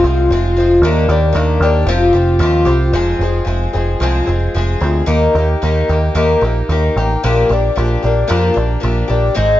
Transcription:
0.03 C2 F3 G#3 C4 F4
0.30 F1 F3 G#3 C4 F4
0.57 F3 G#3 C4 F4
0.82 D#2 D#3 A#3 D4 G4
1.08 D#2 A#3 D4 G4
1.33 D#2 D#3 A#3 D4 G4
1.60 D#2 D4 G4
1.65 A#3
1.85 F1 F2 C3 F3 C4 F4
1.90 G4
2.13 F1 F3 C4 F4 G4
2.39 D#2 F3 C4 F4 G4
2.65 C2 F3 C4 F4 G4
2.92 F1 F2 C3 F3 G#3 C4 G#4
3.19 F1 G#3 G#4
3.23 F3 C4
3.45 F1 F3 G#3 C4 G#4
3.73 F1 F3 G#3 C4 G#4
4.00 C2 F2 C3 F3 G#3 C4 G#4
4.26 F1 F3 G#3 C4 G#4
4.54 F1 F3 G#3 C4 G#4
4.80 D2 F3 G#3 C4 G#4
5.06 D#2 D#3 A#3 D#4 G4
5.35 D#2 D#4 G4
5.39 A#3
5.62 D#2 D#3 A#3 D#4 G4
5.89 D#2 A#3 D#4 G4
6.15 D#2 D#3 A#3 D#4 G4
6.41 A#1 A#3 D#4 G4
6.69 D#2 D#3 A#3 D#4 G4
6.96 A1 A#3 D#4 G4
7.23 A#1 A#2 F3 A#3 D4 G4
7.49 A#1 D4 G4
7.53 A#3
7.76 A#1 F3 A#3 D4 G4
8.03 A#1 A#3 D4 G4
8.28 F2 A#2 F3 A#3 D4 G4
8.54 A#1 A#3 D4 G4
8.80 A#1 F3 A#3 D4 G4
9.08 A#1 A#3 D4 G4
9.34 G#1 G#2 D#3 G#3 C4 D#4 G#4

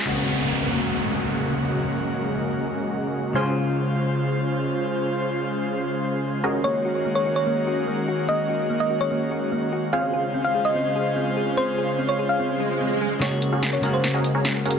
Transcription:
0.05 C#3 G#3 A#3 C#4 F#4 G#4 A#4 D#5, downlifter
3.33 C#3 G#3 C#4 F4 G#4 C5 F5
3.37 F4
6.44 D#3 A#3 C#4 F#4 G#4 A#4 D#5
6.64 A#3 C#5
6.85 F#4
7.05 A#3
7.15 C#5
7.26 F#4
7.36 C#5
7.47 A#3
7.67 F#4
7.88 A#3
8.08 F#4
8.29 A#3 D#5
8.49 F#4
8.70 A#3
8.80 D#5
8.90 F#4
9.01 C#5
9.11 A#3
9.31 F#4
9.52 A#3
9.73 F#4
9.93 C#3 G#3 C4 C#4 F4 G#4 C5 F5
10.13 G#4
10.34 C4
10.44 F5
10.55 G#4
10.65 D#5
10.75 C4
10.96 G#4
11.16 C4
11.37 G#4
11.57 C4 C5
11.78 G#4
11.99 C4
12.09 C#5
12.19 G#4
12.29 F5
12.39 C4, swell
12.60 G#4
12.81 C4
13.01 G#4
13.19 C#3 G#3 A#3 C#4 F#4 G#4 A#4 C#5 D#5, snare, closed hi-hat
13.24 F#4
13.42 closed hi-hat
13.52 C#4 F#4 G#4 A#4 F#5
13.63 snare, closed hi-hat
13.73 C#5
13.81 C#3 G#3 A#3 C#4 F#4 G#4 A#4 F5, closed hi-hat
13.85 F#4
13.94 C5
14.04 snare, closed hi-hat
14.14 C#4 F#4 G#4 A#4 D#5
14.24 closed hi-hat
14.35 C#4 F#4 G#4 A#4 C#5
14.45 snare, closed hi-hat
14.65 C#4 F#4 G#4 A#4 F5, closed hi-hat
14.71 closed hi-hat

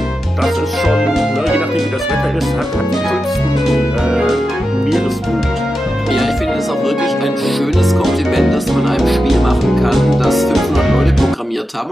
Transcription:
Already playing: C2 C3 G3 A#3 E4 C5
0.23 F2 F3 C4 D#4 G#4, ride
0.41 D#4 G#4 A#4 C5 F5, snare, ride
0.54 F3 C4 D#4 G#4, hi-hat pedal
0.73 D#4 G#4 C5 F5, snare, ride
0.85 G#2 F3 C4 D#4 G#4, ride
1.04 C4 D#4 F4 G#4 F5
1.16 A2 F3 C4 D#4 G#4, snare, hi-hat pedal, ride
1.35 D#5, ride
1.46 G#2 F#3 B3 D4 F#4 G#4 B4 C#5 F#5, ride
1.50 B3 D4
1.68 B4
1.78 G#2 F#3 B3 D4, snare, hi-hat pedal, ride
2.00 D5, muted upright bass stroke
2.09 C#2 C#3 F3 B3 D4 B4 C#5 G#5, ride
2.13 D4
2.40 C#3 F3 B3 D4 F4 B4, snare, hi-hat pedal, ride
2.61 C#5, muted upright bass stroke, snare, ride
2.72 F#2 F#3 A3 B3 E4 G#4 A4, ride
2.92 D#5, snare, ride
3.03 F#3 B3 E4 A4 B4 G#5, hi-hat pedal
3.08 A4
3.23 C#5, ride
3.35 C#2 F#3 B3 E4, ride
3.39 A4
3.55 B4, snare
3.66 F#3 A3 B3 E4 G#4, snare, hi-hat pedal, ride
3.70 A4
3.96 D#2 D#3 F#3 A#3 C#4 F4 A4 A#4, ride
4.00 F#3 C#4 F4
4.16 D#4 F#4 G#4 C#5 F5
4.29 D#3 F#3 C#4, snare, hi-hat pedal, ride
4.33 F4
4.48 F4 F#4 A#4 C5 G#5, ride
4.60 G#1 G#2 F#3 A#4
4.64 C4 F4
4.92 G#2 F#3 A#3 C4 F4 C5, snare, hi-hat pedal, ride
5.11 ride
5.22 C#2 C#3 F3 A#3 C#4 D#4 A#4 F5, ride
5.27 D#4
5.43 A#4, kick, ride
5.55 C#3 F3 A#3 D#4, hi-hat pedal
5.75 C5, ride
5.86 G#1 C#3 F3 A#3 D#4
6.06 G#3 A#3 D#4 F4 F5, ride
6.17 C#3 F3 A#3 D#4, snare, hi-hat pedal
6.37 D#5, kick, ride
6.47 C#3 F3 G#3 A#3 D#4 F4 A#4 C#5 F5
6.51 D#4
6.69 G#3 A#3 C#4 C#5
6.79 C#3 F3 A#3 D#4
6.98 F4 B4 C#5 G#5
7.10 C#3 G#3 B3 F4
7.41 C#3 G#3 B3 D#4 F4 G#4
7.73 F#2 C#3 F#3 A#3 C#4 F4 A#4, ride
8.03 F2 F3 F#3 G#3 A#3 C#4 F4 G#4, snare, hi-hat pedal, ride
8.24 F#3 A#3 C#4 D#4 F#4 A#4 D#5, ride
8.35 D#2 F#3 G#3 A#3 C#4 F4, ride
8.55 muted upright bass stroke
8.66 C#2 F#3 A#3 C#4 F4 F#4 C#5, snare, hi-hat pedal, ride
8.87 ride
8.97 B1 D#3 F3 G#3 B3 D#4 F4 G#4 B4, ride
9.29 A#1 D#3 F3 G#3 A#3 B3 D#4 F4 G#4 A#4, snare, hi-hat pedal, ride
9.50 ride
9.60 B1 B2 D3 E3 F#3 G#3 B3 D4 G#4, ride
9.65 C#5
9.92 C#2 D3 E3 G#3 B3 D4 F#4 G#4 B4 C#5, snare, hi-hat pedal, ride
10.12 ride
10.22 D#2 C#3 D#3 F#3 A#3 C#4 D#4 F4 A#4 F5, ride
10.54 F2 D#3 F3 F#3 G#3 A#3 C#4 F4 G#4, snare, hi-hat pedal, ride
10.73 F#3 A#3 C#4 D#4 F#4 A#4 D#5, kick, crash
10.85 C#2 D#3 F#3 C#4 F4
11.06 kick
11.17 F2 D#3 F#3 A#3 C#4 F4 F#4 C#5, snare, hi-hat pedal, ride

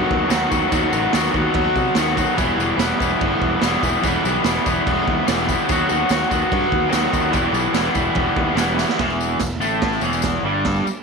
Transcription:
Already playing: D#3 F#3 B3 F#4
0.10 D#2, kick
0.28 D#2 D#3 F#3 B3 F#4, snare, tambourine, crash
0.49 D#2 F#3 B3 F#4, kick, tambourine
0.70 D#2 D#3 F#3 B3 F#4, kick, tambourine, crash
0.92 A1 F#3 B3 F#4, tambourine
1.12 D#2 D#3 F#3 B3 F#4, snare, tambourine, crash
1.32 D#2 F#3 B3 F#4, kick
1.54 D#2, kick, crash
1.75 C3, kick, tambourine
1.95 D#2 D#3 F#3 B3 F#4, snare, tambourine, crash
2.16 F#3 B3 F#4, kick, tambourine
2.37 E1 E3 G3 B3 E4, kick, tambourine, crash
2.57 E1 G3 B3 E4, tambourine
2.78 E1 E3 G3 B3 E4, snare, tambourine, crash
2.98 E1 G3 B3 E4, kick, tambourine
3.21 G1, kick, crash
3.41 E1, kick
3.61 E1 E3 G3 B3 E4, snare, tambourine, crash
3.83 E1 G3 B3 E4, kick, tambourine
4.03 E1 E3 G3 B3 E4, kick, tambourine, crash
4.24 B1 G3 B3 E4, tambourine
4.44 E1 E3 G3 B3 E4, snare, tambourine, crash
4.65 E1 G3 B3 E4, kick, tambourine
4.87 E1, kick, crash
5.07 D#2, kick
5.27 E1 E3 G3 B3 E4, snare, tambourine, crash
5.48 G3 B3 E4, kick, tambourine
5.68 D#2 D#3 F#3 B3, kick, tambourine, crash
5.72 F#4
5.88 D#2 F#3 B3 F#4, tambourine
6.09 D#2 D#3 F#3 B3 F#4, snare, tambourine, crash
6.30 D#2 F#3 B3 F#4, kick, tambourine
6.52 G2, kick, crash
6.72 D#2, kick
6.89 D#3 F#3 B3 F#4, snare, tambourine, crash
6.93 D#2
7.12 D#2 F#3 B3 F#4, kick, tambourine
7.31 E1 E3 G3 B3 E4, kick, tambourine, crash
7.51 B1 G3 B3 E4, tambourine
7.74 E1 E3 G3 B3, snare, tambourine, crash
7.78 E4
7.94 E1 G3 B3 E4, kick, tambourine
8.15 E1, kick, crash
8.36 D#2, kick
8.55 E1 E3 G3 B3 E4, snare, tambourine, crash
8.77 G3 B3 E4, snare, tambourine
8.89 snare
8.99 E1 E2 E3, kick, snare, tambourine, crash
9.10 tambourine
9.21 tambourine
9.40 E1 E2, kick, snare, tambourine, crash
9.51 tambourine
9.58 A1 A2 A3, tambourine
9.82 kick, snare, tambourine, crash
9.93 tambourine
10.01 E1 E2 E3, tambourine
10.13 tambourine
10.22 kick, snare, tambourine, crash
10.43 G1 G2 G3
10.65 kick, snare, tambourine, crash
10.76 tambourine
10.86 muted overdriven electric guitar stroke, tambourine

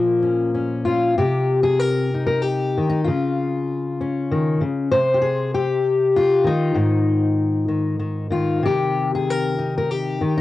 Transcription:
Already playing: A#2 F3 A#3 A#4
0.23 C#4
0.55 C#4
0.85 C#4 F4
1.18 C3 G4
1.63 G#4
1.79 A#4
2.14 D#4
2.26 A#4
2.42 G4
2.78 D#3
2.89 D#4
3.04 C#3 F4
4.01 C#4
4.31 D#3
4.61 C#3
4.91 C3 C5
5.14 G4
5.22 G#4
5.54 G4
6.16 F4
6.44 D#3 D#4
6.74 G#2 D#3
7.68 D#3
7.99 D#3
8.30 D#3 F4
8.63 C3 G4
9.15 G#4
9.30 A#4
9.58 D#4
9.78 A#4
9.91 G4
10.21 D#3

